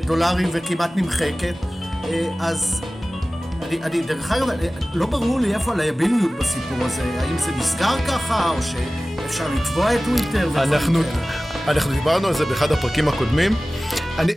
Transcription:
<<
  \new Staff \with { instrumentName = "Clean electric guitar" } { \time 4/4 \key e \mixolydian \tempo 4 = 151 r16 d''16 b'8 d''8 cis''16 e''16 d''16 b'16 cis''16 e''16 b'16 d''16 b'8 | gis'16 b'16 a'8 cis''16 a'8 b'8 a'16 b'16 b'16 a'16 fis'16 b'16 cis''16 | r16 d''16 b'8 d''8 cis''16 e''16 d''16 b'16 cis''16 e''16 b'16 d''16 b'8 | a'16 b'16 a'8 cis''16 b'8 cis''8 r4. r16 |
cis''8 d''8 e''8 d''16 b'16 d''16 b'16 d''16 a'16 cis''8 d''8 | b'16 d''16 e''16 d''16 e''8 cis''16 b'16 a'16 e''16 b'16 gis'8 a'16 b'16 d''16 | cis''8 d''8 e''8 d''16 b'16 cis''16 a'16 cis''16 a'16 cis''8 d''8 | b'16 cis''16 e''16 d''16 e''8 cis''16 b'16 a'16 e''16 cis''16 a'8 b'16 cis''16 e''16 |
cis''8 d''8 e''8 d''16 b'16 d''16 b'16 d''16 a'16 cis''8 d''8 | }
  \new Staff \with { instrumentName = "Trumpet" } { \time 4/4 \key e \mixolydian r1 | r1 | r1 | r2. a'8. cis''16 |
d''8. b'16 a'8 gis'8 fis'8 gis'8 e'8 e'8~ | e'2~ e'8 r8 a'8. cis''16 | d''8. b'16 a'8 gis'8 fis'8 e'8 e'8 e'8~ | e'2~ e'8 r8 cis''8. r16 |
fis''8. d''16 cis''8 r4. b'8. d''16 | }
  \new Staff \with { instrumentName = "Overdriven electric guitar" } { \time 4/4 \key e \mixolydian r1 | r1 | r1 | r1 |
r4 <e b d' gis'>8 r8 <e b d' gis'>8 r4 <e b d' gis'>8 | r4 <e b d' gis'>8 r8 <e b d' gis'>8 r4 <e b d' gis'>8 | r4 <d a d' fis'>8 r8 <d a d' fis'>8 r4 <d a d' fis'>8 | r4 <e a cis' e'>8 r8 <e a cis' e'>8 r4 <e a cis' e'>8 |
r4 <e b d' gis'>8 r8 <e b d' gis'>8 r4 <e b d' gis'>8 | }
  \new Staff \with { instrumentName = "Clean electric guitar" } { \time 4/4 \key e \mixolydian << { r8 cis'8 d'8 cis'4 fis8 cis'8 fis8~ | fis8 cis'8 d'16 e'16 cis'4 a8 cis'8 a8 | r8 cis'8 d'8 cis'4 fis8 cis'8 fis8~ | fis8 b8 d'8 <e fis b d'>2~ <e fis b d'>8~ |
<e fis b d'>2 r2 | r1 | r1 | r1 |
r1 | } \\ { e,2 b,2 | fis,2 cis2 | e,2 b,2 | d,4. e,8 r2 |
r1 | r1 | r1 | r1 |
r1 | } >> }
  \new Staff \with { instrumentName = "Fingered electric bass" } { \clef bass \time 4/4 \key e \mixolydian e,8. e4.~ e16 e,16 e,8. e,16 r16 | fis,8. fis,4.~ fis,16 fis,16 a,8. fis,8 | e,8. e4.~ e16 e,16 e,8. e,16 r16 | d,8. d,8. e,8 r2 |
e,8 e,8 e,2 e,4 | e,8 e,8 e,2 a,,4 | d,8 d,8 d,2 b,,4 | a,,8 a,,8 a,,2 fis,,4 |
e,,8 e,,8 e,,2 e,,4 | }
  \new DrumStaff \with { instrumentName = "Drums" } \drummode { \time 4/4 <hh bd>8 hh16 bd16 <hh sn>16 sn16 hh8 hh8 hh16 <bd sn>16 <hh sn>8 <hh bd>16 sn16 | <hh bd>8 hh16 <bd sn>16 <hh sn>16 sn16 hh8 hh8 hh16 bd16 <hh sn>8 <hh bd>8 | <hh bd>8 hh16 bd16 <hh sn>8 hh8 hh8 hh16 bd16 <hh sn>8 <hh bd>16 sn16 | <hh bd>16 sn16 hh16 bd16 <hh sn>8 <hh sn>8 <cymc bd>4 r4 |
<cymc bd>8 <hho sn>8 <hho sn>8 <hho bd>8 <hho bd>8 hho8 <hho sn>8 hho8 | <hho bd>8 <hho sn>8 <hho sn>8 <hho bd>8 <hho bd>8 hho8 <hho sn>8 hho8 | <hho bd>8 <hho sn>8 <hho sn>8 <hho bd>8 <hho bd>8 hho8 sn8 hho8 | <hho bd>8 <hho sn>8 <hho sn>8 <hho bd>8 <hho bd>8 hho8 <hho sn>8 hho8 |
<cymc bd>8 <hho sn>8 <hho sn>8 <hho bd>8 <hho bd>8 hho8 <hho sn>8 hho8 | }
>>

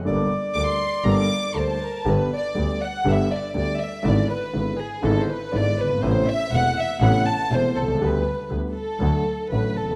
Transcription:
<<
  \new Staff \with { instrumentName = "Bandoneon" } { \time 4/4 \key g \minor \tempo 4 = 121 d''2. r4 | \key g \major r1 | r1 | r1 |
r1 | }
  \new Staff \with { instrumentName = "Violin section" } { \time 4/4 \key g \minor << { r4 d'''16 c'''8. bes''16 d'''8. a''16 a''8. | \key g \major r1 | r1 | r1 |
r1 | } \\ { r2. c''8 bes'8 | b'8 d''4 fis''8 e''8 d''8 d''8 e''8 | d''8 b'4 gis'8 a'16. c''32 b'8 d''8 b'8 | c''8 e''8 fis''8 e''8 fis''8 a''8 c''8 a'8 |
b'4 r8 a'4. b'8 a'8 | } >> }
  \new Staff \with { instrumentName = "Grand piano" } { \clef bass \time 4/4 \key g \minor <g,, g, g bes d' a'>8 r8 <d, d g bes d' a'>8 r8 <g,, g, g bes d' a'>8 r8 <d, d g bes d' a'>8 r8 | \key g \major <g,, g, d g b g'>8 r8 <d, d g b g'>8 r8 <g,, g, d g b g'>8 r8 <d, d g b g'>8 r8 | <gis,, gis, d gis b e'>8 r8 <gis,, gis, d gis b e'>8 r8 <gis,, gis, d gis b e'>8 r8 <gis,, gis, d gis b e'>8 r32 fis,,32 g,,32 gis,,32 | <a,, a, c a b e'>8 r8 <e,, e, c a b e'>8 r8 <a,, a, c a b e'>8 r8 <e,, e, c a b e'>8 r32 b,,32 c,32 cis,32 |
<d, d g b g'>8 r8 <d, d g b g'>8 r8 <d, d fis a fis'>8 r8 <a,, a, d fis a fis'>8 r32 e,32 f,32 r32 | }
  \new Staff \with { instrumentName = "Double bass" } { \clef bass \time 4/4 \key g \minor g,,8 r8 d,8 r8 g,,8 r8 d,8 r8 | \key g \major g,,8 r8 d,8 r8 g,,8 r8 d,8 r8 | gis,,8 r8 gis,,8 r8 gis,,8 r8 gis,,8 g,,8 | a,,8 r8 e,,8 r8 a,,8 r8 e,,8 c,8 |
d,8 r8 d,8 r8 d,8 r8 a,,8 f,,8 | }
>>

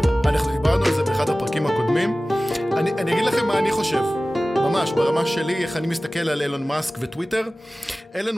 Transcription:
<<
  \new Staff \with { instrumentName = "Nylon-string guitar" } { \time 4/4 \key g \minor \tempo 4 = 146 bes'8 a'4 bes'8 bes'8 a'8 g'4 | a'8 f'4 g'8 f'8 g'4 a'8 | bes'8 a'4 g'4 f'8 g'8 a'8 | bes'2. r4 |
r1 | }
  \new Staff \with { instrumentName = "Grand piano" } { \clef bass \time 4/4 \key g \minor c8 ees4. c'8 bes8 g8 ees8 | bes,8 d4. bes8 a8 f8 d8 | f,8 ees4. c'8 a8 f8 ees8 | <d f g bes>1~ |
<d f g bes>1 | }
  \new Staff \with { instrumentName = "808-style bass" } { \clef bass \time 4/4 \key g \minor c,8 c,4 g,4. r4 | r1 | r1 | r1 |
r1 | }
  \new DrumStaff \with { instrumentName = "Drums" } \drummode { \time 4/4 <hh bd>8 bd8 hh8 bd8 <hc hh sn>8 hh8 hh8 hh8 | r4 r4 r4 r4 | r4 r4 r4 r4 | r4 r4 r4 r4 |
r4 r4 r4 r4 | }
>>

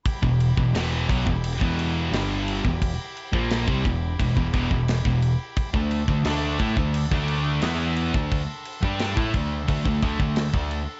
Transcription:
<<
  \new Staff \with { instrumentName = "Pipe organ" } { \time 4/4 \key e \minor \tempo 4 = 87 << { b''1~ | b''1~ | b''16 d'''2.~ d'''8.~ | d'''16 c'''2.~ c'''8. | } \\ { <e' g' g''>1~ | <e' g' g''>1~ | <e' g' g''>16 <d' a' a''>2.~ <d' a' a''>8.~ | <d' a' a''>1 | } >> }
  \new Staff \with { instrumentName = "Distorted electric guitar" } { \clef bass \time 4/4 \key e \minor r16 <e, b,>8 <e, b,>16 <e, b, e>8 <b, fis>16 <e, b,>8 <e, b, e>8. <g, d g>8. <e, b,>16~ | <e, b,>16 r8 <ais, f ais>8 <c g>16 <e, b,>8 <e, b,>16 <e, b,>16 <e, b,>16 <e, b,>8 <e, b,>8 r16 | r16 <d a>8 <d a>16 <d a d'>8 <a e'>16 <d a>8 <d a d'>8. <e b e'>8. <d a>16~ | <d a>16 r8 <g d' g'>8 <a e'>16 <d a>8 <d a>16 <d a>16 <d a>16 <d a>8 <d a>8 r16 | }
  \new Staff \with { instrumentName = "Distorted electric guitar" } { \clef bass \time 4/4 \key e \minor r16 <e, b,>8 <e, b,>16 <e, b, e>8 <b, fis>16 <e, b,>8 <e, b, e>8. <g, d g>8. <e, b,>16~ | <e, b,>16 r8 <ais, f ais>8 <c g>16 <e, b,>8 <e, b,>16 <e, b,>16 <e, b,>16 <e, b,>8 <e, b,>8 r16 | r16 <d a>8 <d a>16 <d a d'>8 <a e'>16 <d a>8 <d a d'>8. <e b e'>8. <d a>16~ | <d a>16 r8 <g d' g'>8 <a e'>16 <d a>8 <d a>16 <d a>16 <d a>16 <d a>8 <d a>8 r16 | }
  \new Staff \with { instrumentName = "Distorted electric guitar" } { \clef bass \time 4/4 \key e \minor r16 <e, b,>8 <e, b,>16 <e, b, e>8 <b, fis>16 <e, b,>8 <e, b, e>8. <g, d g>8. <e, b,>16~ | <e, b,>16 r8 <ais, f ais>8 <c g>16 <e, b,>8 <e, b,>16 <e, b,>16 <e, b,>16 <e, b,>8 <e, b,>8 r16 | r16 <d a>8 <d a>16 <d a d'>8 <a e'>16 <d a>8 <d a d'>8. <e b e'>8. <d a>16~ | <d a>16 r8 <g d' g'>8 <a e'>16 <d a>8 <d a>16 <d a>16 <d a>16 <d a>8 <d a>8 r16 | }
  \new Staff \with { instrumentName = "Picked electric bass" } { \clef bass \time 4/4 \key e \minor r16 e,,8 e,,16 e,,8 b,,16 e,,8 e,,8. g,,8. e,,16~ | e,,16 r8 ais,,8 c,16 e,,8 e,,16 e,,16 e,,16 e,,8 e,,8 r16 | r16 d,8 d,16 d,8 a,16 d,8 d,8. e,8. d,16~ | d,16 r8 g,8 a,16 d,8 d,16 d,16 d,16 d,8 d,8 r16 | }
  \new DrumStaff \with { instrumentName = "Drums" } \drummode { \time 4/4 <cymc bd>16 bd16 cymc16 bd16 <cymc sn>8 <cymc bd>16 bd16 cymc16 bd16 cymc8 <cymc sn>8 cymc16 bd16 | <cymc bd>8 cymc16 bd16 <cymc sn>16 bd16 <cymc bd>8 <cymc bd>16 bd16 <cymc bd>16 bd16 <cymc sn>16 bd16 cymc8 | <cymc bd>16 bd16 cymc16 bd16 <cymc sn>8 <cymc bd>16 bd16 cymc16 bd16 cymc8 <cymc sn>8 cymc16 bd16 | <cymc bd>8 cymc16 bd16 <cymc sn>16 bd16 <cymc bd>8 <cymc bd>16 bd16 <cymc bd>16 bd16 <cymc sn>16 bd16 cymc8 | }
>>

